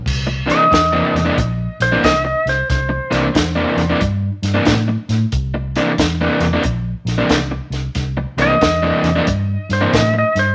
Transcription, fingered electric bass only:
X:1
M:4/4
L:1/8
Q:"Swing" 1/4=91
K:Cmix
V:1 name="Fingered electric bass" clef=bass
C,,2 E,, E,, B,,, B,,, C,, C,, | C,, C,, E,, E,, G,, G,, A,, A,, | C,,2 E,, E,, B,,, B,,, C,, C,, | C,, C,, E,, E,, G,, G,, A,, G,, |]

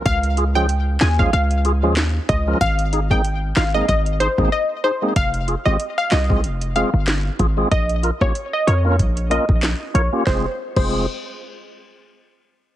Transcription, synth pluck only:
X:1
M:4/4
L:1/16
Q:"Swing 16ths" 1/4=94
K:Fm
V:1 name="Synth pluck"
f2 z g z2 a f f3 z3 e z | f2 z g z2 f e e z c z e z c z | f z2 e z f e z3 f z4 z | e z2 d z e d z3 e z3 d z |
c z2 c2 z8 z3 |]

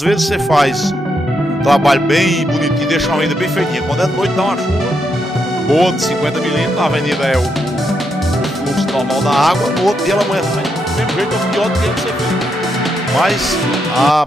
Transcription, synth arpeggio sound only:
X:1
M:4/4
L:1/16
Q:1/4=136
K:Em
V:1 name="Synth arpeggio sound" clef=bass
E, E, E,, B,, D, B, B,, G, B, F, E,, B,, D, B, B,, G, | B,, B, E B,, E, B, B,, B, B,, B, E B,, G, E, B,, D, | E, E, E,, B,, D, B, B,, F, B, F, E,, B,, D, B, B,, F, | B,, B, E B,, E, B, B,, B, B,, B, E B,, F, E, B,, D, |
E, E, E,, B,, D, B, B,, G, B, F, E,, B,, D, B, B,, G, | B,, B, E B,, E, B, B,, B, B,, B, E B,, G, E, B,, D, | E, E, E,, B,, D, B, B,, F, B, F, E,, B,, D, B, B,, F, | B,, B, E B,, E, B, B,, B, B,, B, E B,, F, E, B,, D, |]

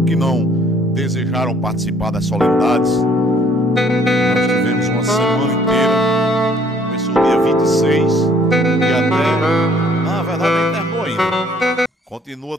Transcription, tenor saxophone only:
X:1
M:4/4
L:1/16
Q:"Swing 16ths" 1/4=101
K:Ador
V:1 name="Tenor saxophone"
z16 | z8 z B, B, B,2 B, B, z | z2 A,2 z2 A,6 z4 | z8 z B, B, B,2 F, F, E,- |
E, z4 z E,2 z3 F, F, z B, B, |]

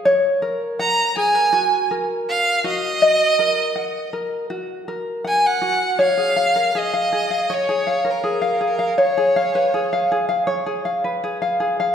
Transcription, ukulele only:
X:1
M:4/4
L:1/16
Q:1/4=80
K:Bbphr
V:1 name="Ukulele"
d2 B2 g2 A B G2 B4 G2 | e2 B2 g2 B2 G2 B2 g2 G2 | d A f B A f A f d A f B A f A f | d A f c A f A f d A f c A f A f |]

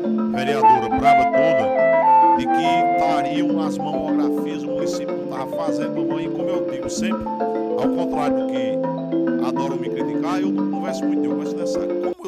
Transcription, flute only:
X:1
M:12/8
L:1/8
Q:3/8=138
K:Gmix
V:1 name="Flute"
z4 a g g f2 e2 g | e2 a2 z g f4- f z | z12 | z12 |
z12 | z12 | z12 |]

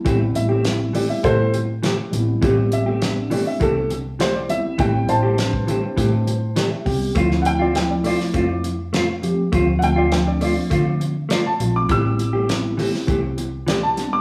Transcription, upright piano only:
X:1
M:4/4
L:1/16
Q:1/4=101
K:Am
V:1 name="Upright piano"
z2 e4 d e [Ac]2 z6 | z2 e4 d e A2 z2 c d e2 | g2 [ca]12 z2 | z2 [^fg] d g d d4 z6 |
z2 [^fg] d g d d4 z2 d a2 d' | e'8 z4 d a2 d' |]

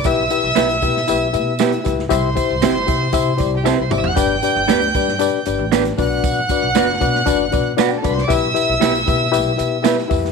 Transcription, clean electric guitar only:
X:1
M:4/4
L:1/8
Q:1/4=116
K:Em
V:1 name="Clean electric guitar"
z2 [B,EGB] z3 [B,EGB] z | z2 [CEGc] z3 [CEGc] z | z2 [B,DGB] z3 [B,DGB] z | z2 [B,DFB] z3 [B,DFB] z |
z2 [B,EGB] z3 [B,EGB] z |]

